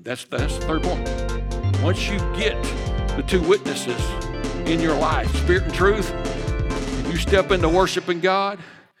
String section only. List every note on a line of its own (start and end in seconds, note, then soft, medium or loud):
0.38 3.96 C3 medium
0.38 3.96 A#3 medium
0.38 3.96 F4 medium
3.99 7.56 C3 medium
3.99 7.56 F3 medium
3.99 7.56 E5 medium
7.60 7.81 C3 medium
7.60 7.81 F3 medium
7.60 7.81 E4 medium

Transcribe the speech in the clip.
That's, that's the third point. Once you get the two witnesses in your life, spirit and truth, and you step into worshiping God,